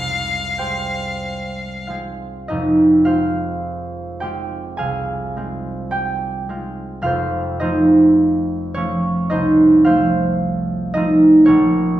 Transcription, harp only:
0.00 2.56 C2 soft
0.00 1.30 F2 soft
0.00 0.59 G#3 soft
0.00 0.60 C4 soft
0.00 0.60 G#4 soft
0.58 1.88 G#3 soft
0.58 1.89 C4 soft
0.58 2.55 G4 soft
0.58 1.89 G#4 soft
0.58 3.05 C5 soft
0.58 2.54 G5 medium
1.87 3.07 G#3 soft
1.87 3.07 C4 soft
1.87 3.05 F4 soft
1.87 4.77 G#4 soft
1.87 2.90 F5 soft
2.48 6.40 F1 soft
2.48 6.41 F2 soft
2.48 6.40 D#4 soft
2.48 3.48 D#5 medium
3.05 4.22 G#3 soft
3.05 4.22 C4 soft
3.05 4.22 F4 medium
3.05 6.97 C5 medium
3.05 4.77 F5 medium
4.20 5.35 G#3 soft
4.20 5.36 C4 soft
4.20 5.36 F4 soft
4.20 5.91 G4 medium
4.20 5.18 G5 medium
4.77 7.10 C2 soft
4.77 7.10 G#4 medium
4.77 7.01 F5 medium
4.77 7.09 G#5 medium
5.37 6.48 G#3 soft
5.37 6.48 C4 soft
5.37 6.48 F4 soft
5.91 7.10 G4 medium
5.91 7.85 G5 medium
6.49 7.10 G#3 soft
6.49 10.39 C4 soft
6.49 7.02 F4 soft
7.01 10.91 F1 soft
7.01 10.95 F2 soft
7.01 7.62 F4 medium
7.01 9.83 F5 medium
7.06 7.60 C5 medium
7.60 8.75 F3 soft
7.60 8.76 A3 soft
7.60 9.30 D#4 medium
7.60 8.76 F4 soft
7.60 9.30 C5 medium
7.60 9.29 D#5 medium
8.74 9.86 F3 soft
8.74 9.86 A3 soft
8.74 11.45 C#4 medium
8.74 9.84 F4 soft
8.74 9.70 C#5 medium
9.30 11.54 C2 soft
9.30 10.94 D#4 medium
9.30 9.85 C5 medium
9.30 10.93 D#5 medium
9.85 10.95 F3 soft
9.85 10.95 A3 soft
9.85 10.96 F4 medium
9.85 11.53 C5 medium
9.85 11.99 F5 medium
10.94 11.99 F3 soft
10.94 11.54 A3 soft
10.94 11.53 D#4 medium
10.94 11.99 F4 soft
10.94 11.53 D#5 medium
11.46 11.99 A#1 medium
11.46 11.99 C#4 medium
11.46 11.99 A#4 medium
11.46 11.99 C#5 medium

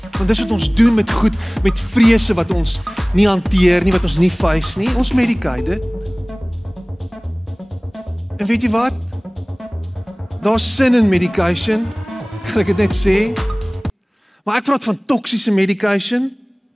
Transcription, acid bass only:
0.03 0.07 F#3 medium
0.15 0.21 F#2 medium
0.27 0.33 F#2 medium
0.38 0.45 A3 loud
0.50 0.63 E2 medium
0.62 0.72 F#2 medium
0.74 0.80 F#2 medium
0.86 0.90 F#3 medium
0.98 1.04 F#2 medium
1.09 1.16 F#2 medium
1.22 1.28 A3 loud
1.33 1.47 E2 medium
1.45 1.55 F#2 medium
1.57 1.63 F#2 medium
1.69 1.73 F#3 medium
1.80 1.87 F#2 medium
1.92 1.99 F#2 medium
2.04 2.11 A3 loud
2.16 2.29 E2 medium
2.28 2.38 F#2 medium
2.40 2.46 F#2 medium
2.51 2.55 F#3 medium
2.63 2.70 F#2 medium
2.75 2.81 F#2 medium
2.87 2.93 A3 loud
2.98 3.12 E2 medium
3.10 3.20 F#2 medium
3.22 3.29 F#2 medium
3.34 3.38 F#3 medium
3.46 3.52 F#2 medium
3.58 3.64 F#2 medium
3.69 3.76 A3 loud
3.81 3.94 E2 medium
3.93 4.03 F#2 medium
4.05 4.11 F#2 medium
4.16 4.20 F#3 medium
4.29 4.35 F#2 medium
4.40 4.47 F#2 medium
4.52 4.58 A3 loud
4.64 4.70 F#2 medium
4.76 4.82 B2 loud
4.87 4.97 F#3 medium
4.99 5.06 F#3 medium
5.11 5.21 F#2 loud
5.23 5.29 E3 loud
5.34 5.41 F#2 medium
5.47 5.53 A3 loud
5.58 5.72 E2 medium
5.70 5.80 F#2 medium
5.82 5.88 F#2 medium
5.94 5.98 F#3 medium
6.05 6.12 F#2 medium
6.18 6.24 F#2 medium
6.29 6.36 A3 loud
6.41 6.54 E2 medium
6.53 6.63 F#2 medium
6.65 6.71 F#2 medium
6.76 6.80 F#3 medium
6.88 6.95 F#2 medium
7.00 7.07 F#2 medium
7.12 7.18 A3 loud
7.24 7.37 E2 medium
7.36 7.45 F#2 medium
7.47 7.54 F#2 medium
7.59 7.63 F#3 medium
7.71 7.77 F#2 medium
7.83 7.89 F#2 medium
7.94 8.01 A3 loud
8.07 8.20 E2 medium
8.18 8.28 F#2 medium
8.30 8.36 F#2 medium
8.42 8.46 F#3 medium
8.54 8.60 F#2 medium
8.65 8.72 F#2 medium
8.77 8.84 A3 loud
8.89 9.03 E2 medium
9.01 9.10 F#2 medium
9.12 9.19 F#2 medium
9.25 9.28 F#3 medium
9.36 9.43 F#2 medium
9.48 9.55 F#2 medium
9.60 9.66 A3 loud
9.72 9.85 E2 medium
9.83 9.93 F#2 medium
9.96 10.02 F#2 medium
10.07 10.11 F#3 medium
10.19 10.25 F#2 medium
10.31 10.37 F#2 medium
10.43 10.49 A3 loud
10.54 10.68 E2 medium
10.66 10.76 F#2 medium
10.78 10.84 F#2 medium
10.90 10.94 F#3 medium
11.01 11.08 F#2 medium
11.14 11.20 F#2 medium
11.25 11.32 A3 loud
11.37 11.50 E2 medium
11.49 11.59 F#2 medium
11.61 11.67 F#2 medium
11.72 11.76 F#3 medium
11.84 11.91 F#2 medium
11.96 12.03 F#2 medium
12.08 12.21 A3 loud
12.20 12.26 F#2 medium
12.32 12.38 A2 medium
12.43 12.50 A2 medium
12.55 12.65 F#2 medium
12.67 12.77 F#2 medium
12.79 12.88 F#2 loud
13.03 13.12 F#2 medium
13.14 13.28 F#3 loud
13.26 13.36 F#2 medium
13.38 13.44 F#3 medium
13.50 13.54 F#2 medium
13.61 13.71 E2 medium
13.73 13.80 F#2 medium
13.85 13.90 F#2 medium

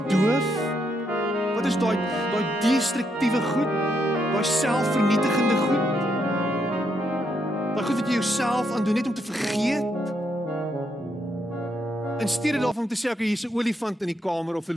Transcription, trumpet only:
0.05 0.57 G#4 medium
0.56 1.07 F#4 medium
1.07 1.33 F4 medium
1.33 1.59 D#4 medium
1.60 2.97 A#3 medium
3.14 3.47 A#4 medium
3.65 4.17 G4 medium
4.15 4.42 F4 medium
4.40 4.65 D#4 medium
4.65 5.16 C5 medium
5.17 5.67 G#4 medium
5.68 5.92 F#4 medium
5.93 6.19 F4 medium
6.19 6.70 F4 medium
6.71 6.83 D#4 medium
6.97 7.25 C4 medium
7.23 7.51 A#3 medium
7.50 7.78 C4 medium
7.76 8.87 C#4 medium
9.94 10.10 C#5 soft
10.46 10.62 C#5 soft
11.50 11.66 C#5 soft
12.04 12.20 C#5 soft

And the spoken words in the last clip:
doof? Wat is daai daai destruktiewe goed? Daai selfvernietigende goed? Daai goed wat jy jouself aandoen net om te vergeet? In steede daarvan om te sê okay, hier's 'n olifant in die kamer of 'n